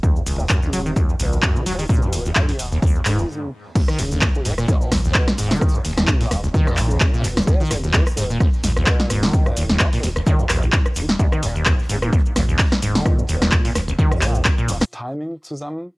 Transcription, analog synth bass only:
X:1
M:4/4
L:1/8
Q:"Swing 16ths" 1/4=129
K:Ebm
V:1 name="Analog synth bass" clef=bass
z E,,, z E,,, z B,,, z E,,, | z E,,, z E,,, z E,,, z2 | z E,,, z E,,, z B,,, z E,,, | z E,,, z E,,, z B,,, z E,,, |
z E,,, z E,,, z B,,, z E,,, | z E,,, z E,,, z B,,, z E,,, | z E,,, z E,,, z B,,, z E,,, | z E,,, z E,,, z B,,, z E,,, |]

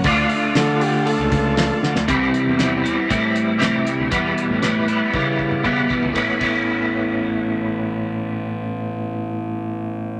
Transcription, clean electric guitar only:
X:1
M:4/4
L:1/8
Q:1/4=118
K:Amix
V:1 name="Clean electric guitar" clef=bass
[D,A,D=F]8 | [=C,E,G,=CE]2 [E,G,CE] [G,CE] [E,G,CE]2 [C,E,G,CE] [G,CE] | [E,,B,,E,G,B,E]2 [E,G,B,E] [E,G,B,E] [E,G,B,E]2 [E,,B,,E,G,B,E] [E,G,B,E] | [A,,E,B,CE] [A,,E,B,CE]6- [A,,E,B,CE]- |
[A,,E,B,CE]8 |]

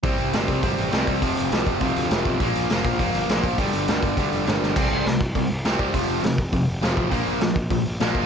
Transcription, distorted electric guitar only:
X:1
M:4/4
L:1/8
Q:1/4=204
K:C
V:1 name="Distorted electric guitar" clef=bass
[C,G,C]2 [C,G,C]2 [C,G,C]2 [C,G,C]2 | [F,,C,F,]2 [F,,C,F,]2 [F,,C,F,]2 [F,,C,F,]2 | [_B,,F,_B,]2 [B,,F,B,]2 [B,,F,B,]2 [B,,F,B,]2 | [G,,D,G,]2 [G,,D,G,]2 [G,,D,G,]2 [G,,D,G,]2 |
[C,G,C]2 [C,G,] z [C,G,] z [C,G,C]2 | [F,,C,F,]2 [F,,C,] z [F,,C,] z [F,,C,F,]2 | [_B,,F,_B,]2 [B,,F,] z [B,,F,] z [B,,F,B,]2 |]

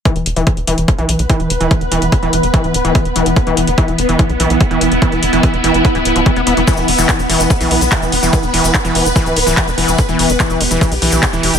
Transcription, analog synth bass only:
X:1
M:4/4
L:1/16
Q:1/4=145
K:Em
V:1 name="Analog synth bass" clef=bass
z E,,, E,,, E,,, z E,,, E,,, E,,, z B,,, B,,, B,,, z E,,, E,,, E,,, | z E,,, E,,, E,,, z E,,, E,,, E,,, z D,,, D,,, D,,, z E,,, E,,, E,,, | z E,,, E,,, E,,, z E,,, E,,, E,,, z B,,, B,,, B,,, z E,,, E,,, E,,, | z E,,, E,,, E,,, z E,,, E,,, E,,, z D,,, D,,, D,,, z E,,, E,,, E,,, |
z E,,, E,,, E,,, z E,,, E,,, E,,, z B,,, B,,, B,,, z E,,, E,,, E,,, | z E,,, E,,, E,,, z E,,, E,,, E,,, z D,,, D,,, D,,, z E,,, E,,, E,,, | z E,,, E,,, E,,, z E,,, E,,, E,,, z B,,, B,,, B,,, z E,,, E,,, E,,, |]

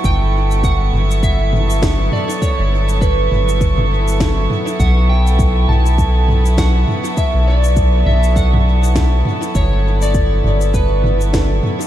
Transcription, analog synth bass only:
X:1
M:4/4
L:1/16
Q:"Swing 16ths" 1/4=101
K:Glyd
V:1 name="Analog synth bass" clef=bass
G,,,6 G,,,8 z2 | z G,,,4- G,,, G,,,8 z2 | B,,,6 B,,,8 z2 | z B,,,4- B,,, B,,,8 z2 |
G,,,6 G,,,8 z2 |]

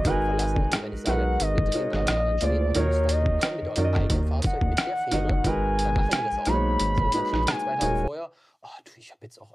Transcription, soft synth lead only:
X:1
M:4/4
L:1/16
Q:"Swing 16ths" 1/4=89
K:G#m
V:1 name="Soft synth lead"
g4 z2 f2 d3 d3 =d2 | c2 d4 z4 f6 | g6 b6 g4 |]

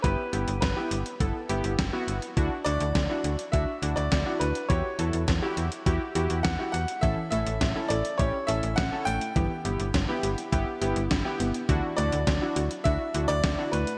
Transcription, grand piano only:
X:1
M:4/4
L:1/16
Q:1/4=103
K:Glyd
V:1 name="Grand piano"
B4 B4 z8 | z2 d6 e3 d3 B2 | c12 f2 f2 | e2 e4 d2 c2 e2 f2 g2- |
g8- g2 z6 | z2 d6 e3 d3 B2 |]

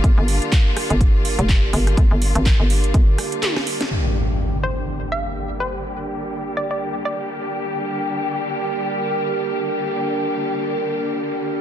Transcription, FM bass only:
X:1
M:4/4
L:1/16
Q:"Swing 16ths" 1/4=124
K:Gm
V:1 name="FM bass" clef=bass
G,,, G,,,2 z4 G,,,4 F,,,3 G,,,2 | G,,, G,,,2 _A,,,2 G,,,3 G,,,2 z6 | z16 | z16 |
z16 | z16 |]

